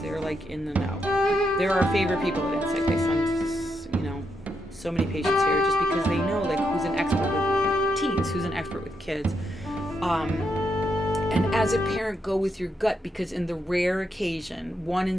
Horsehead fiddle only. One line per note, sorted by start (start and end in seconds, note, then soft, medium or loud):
0.00 0.24 D4 medium
1.04 1.65 G4 loud
1.69 1.84 G4 medium
1.82 2.10 E4 medium
2.09 2.23 D4 medium
2.22 2.36 C4 medium
2.35 2.63 D4 medium
2.61 3.67 E4 loud
5.24 5.92 G4 loud
5.91 6.05 E4 medium
6.04 6.18 D4 medium
6.17 6.43 C4 medium
6.43 6.56 C4 medium
6.56 6.72 D4 medium
6.70 6.99 E4 medium
6.97 7.11 D4 medium
7.10 8.70 G4 medium
9.63 9.91 D4 medium
9.90 10.43 E4 medium
10.42 11.48 A4 medium
11.46 12.00 G4 medium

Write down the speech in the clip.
They're like in the know. They're our favorite people at Insight. They send, you know, so many patients here just because they know like who's an expert with teens, who's an expert with kids. Um, and as a parent, go with your gut because in the rare occasion, one in